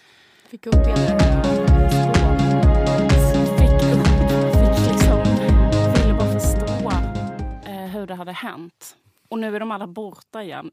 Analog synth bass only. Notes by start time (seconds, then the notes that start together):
0.72 C#2
0.96 C#3
1.20 C#2
1.44 C#3
1.68 C#2
1.92 C#3
2.15 C#2
2.39 C#3
2.63 C#2
2.87 C#3
3.10 C#2
3.34 C#3
3.58 C#2
3.82 C#3
4.06 C#2
4.30 C#3
4.53 G#1
4.77 G#2
5.01 G#1
5.25 G#2
5.49 G#1
5.72 G#2
5.96 G#1
6.20 G#2
6.44 G#1
6.68 G#2
6.91 G#1
7.15 G#2
7.39 G#1
7.63 G#2
7.87 G#1
8.10 G#2